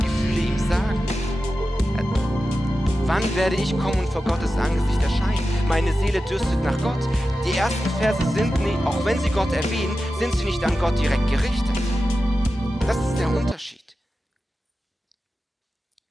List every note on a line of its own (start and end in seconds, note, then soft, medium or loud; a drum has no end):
0.00 1.76 F1 medium
0.00 1.04 D3 soft
0.00 1.04 G3 soft
0.00 2.10 A3 medium
0.00 1.05 A3 medium
0.00 2.11 D4 medium
0.00 2.12 F4 medium
0.00 2.13 C5 medium
0.00 4.25 D5 medium
0.00 2.13 F5 medium
0.00 2.13 A5 medium
0.00 4.25 C6 medium
0.00 kick loud
0.00 crash medium
0.29 0.37 G4 medium
0.36 0.53 F4 medium
0.36 closed hi-hat soft
0.72 1.05 A4 medium
0.72 kick medium
0.72 closed hi-hat medium
1.08 1.63 G4 medium
1.08 snare medium
1.08 closed hi-hat medium
1.44 closed hi-hat soft
1.60 1.79 A4 medium
1.79 2.13 A1 medium
1.79 2.12 D3 soft
1.79 2.13 G3 soft
1.79 2.13 A3 soft
1.79 2.13 G4 medium
1.79 kick medium
1.79 closed hi-hat medium
2.11 3.18 A#2 medium
2.11 3.18 D3 soft
2.11 4.23 A#3 soft
2.11 2.21 C#4 soft
2.11 2.48 F4 medium
2.15 3.90 A#1 medium
2.15 3.18 G3 soft
2.15 3.19 C4 medium
2.15 4.25 G4 medium
2.15 4.26 C5 medium
2.15 4.27 F5 medium
2.15 6.39 G5 medium
2.15 kick medium
2.15 closed hi-hat medium
2.20 4.28 D4 medium
2.51 closed hi-hat soft
2.86 3.61 G4 medium
2.86 kick medium
2.86 closed hi-hat medium
3.22 snare medium
3.22 closed hi-hat medium
3.57 3.90 D3 soft
3.57 3.90 G3 soft
3.57 3.90 C4 medium
3.57 3.76 A4 medium
3.57 closed hi-hat soft
3.77 3.95 A#4 loud
3.93 4.26 F1 medium
3.93 4.98 A4 medium
3.93 kick medium
3.93 closed hi-hat medium
4.26 6.03 G1 loud
4.26 5.32 G2 medium
4.26 5.32 F3 soft
4.26 6.37 A3 medium
4.26 5.32 A3 soft
4.26 5.32 B3 medium
4.26 6.38 F4 medium
4.26 6.39 G4 medium
4.26 6.40 F5 medium
4.26 6.40 A5 medium
4.26 6.41 B5 medium
4.26 kick loud
4.26 closed hi-hat medium
4.31 6.40 B4 medium
4.65 closed hi-hat soft
5.00 kick medium
5.00 closed hi-hat medium
5.36 5.73 F4 medium
5.36 snare loud
5.36 closed hi-hat medium
5.72 6.08 G4 medium
5.72 closed hi-hat soft
6.07 6.40 B1 medium
6.07 6.25 A4 medium
6.07 kick medium
6.07 closed hi-hat medium
6.25 6.43 B4 medium
6.39 8.17 C2 loud
6.39 7.45 C3 medium
6.39 6.89 E3 medium
6.39 8.50 A#3 medium
6.39 6.90 A#3 soft
6.39 6.90 D4 soft
6.39 6.49 D#4 soft
6.39 8.52 G4 medium
6.39 10.64 E5 medium
6.39 8.53 G5 medium
6.39 8.54 A#5 medium
6.39 10.64 C6 medium
6.39 kick loud
6.39 closed hi-hat medium
6.44 6.80 C5 medium
6.44 8.53 C5 medium
6.48 8.52 E4 medium
6.78 6.97 D5 medium
6.78 closed hi-hat soft
6.96 7.13 A#4 medium
7.14 7.50 A#4 medium
7.14 kick medium
7.14 closed hi-hat medium
7.50 7.83 C5 medium
7.50 snare medium
7.70 snare soft
7.85 8.21 D5 medium
7.85 high tom medium
8.03 mid tom medium
8.18 8.53 C2 medium
8.18 8.51 E3 soft
8.18 8.52 A#3 soft
8.18 8.52 D4 soft
8.18 8.94 E5 loud
8.18 mid tom medium
8.38 floor tom medium
8.52 10.29 D2 medium
8.52 9.58 D3 soft
8.52 9.58 F3 soft
8.52 10.63 C4 medium
8.52 9.58 C4 soft
8.52 9.58 D4 medium
8.52 10.64 E4 medium
8.52 10.65 F4 medium
8.52 12.78 D5 medium
8.52 12.78 D6 medium
8.52 kick loud
8.52 closed hi-hat medium
8.57 8.63 C#5 soft
8.64 10.69 D5 medium
8.91 9.10 C5 medium
8.91 closed hi-hat soft
9.09 9.28 D5 medium
9.27 9.63 C5 medium
9.27 kick medium
9.27 closed hi-hat medium
9.62 9.98 A4 medium
9.62 snare loud
9.62 closed hi-hat medium
9.97 10.17 A4 medium
9.97 closed hi-hat soft
10.17 10.34 G4 medium
10.32 10.66 F1 medium
10.32 10.69 F4 medium
10.32 kick medium
10.32 closed hi-hat medium
10.65 12.42 G1 loud
10.65 11.71 G2 medium
10.65 12.77 F3 medium
10.65 10.73 A3 soft
10.65 12.77 F4 medium
10.65 kick loud
10.65 closed hi-hat medium
10.69 12.78 A3 soft
10.69 12.78 B3 medium
10.69 12.79 B3 medium
10.69 11.02 F4 medium
10.69 12.78 G4 medium
10.69 12.79 D5 medium
10.69 13.52 G5 medium
10.69 12.80 B5 medium
11.04 closed hi-hat soft
11.39 kick medium
11.39 closed hi-hat medium
11.74 snare loud
11.74 closed hi-hat medium
12.10 closed hi-hat soft
12.45 12.79 B1 medium
12.45 kick medium
12.45 closed hi-hat medium
12.81 13.52 C2 loud
12.81 13.52 C3 medium
12.81 13.52 F3 medium
12.81 13.52 A#3 medium
12.81 13.52 D4 medium
12.81 13.52 F4 medium
12.81 13.52 G4 medium
12.81 13.01 A#4 medium
12.81 12.89 B4 soft
12.81 13.52 F5 medium
12.81 13.52 C6 medium
12.81 kick loud
12.81 closed hi-hat medium
12.90 13.52 C5 medium
13.00 13.18 C5 medium
13.16 13.37 A#4 medium
13.16 closed hi-hat soft
13.36 13.52 D5 loud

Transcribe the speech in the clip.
Gefühle ihm sagen. Wann werde ich kommen und vor Gottes Angesicht erscheinen? Meine Seele dürstet nach Gott. Die ersten Verse sind nicht, auch wenn sie Gott erwähnen, sind sie nicht an Gott direkt gerichtet. Das ist der Unterschied.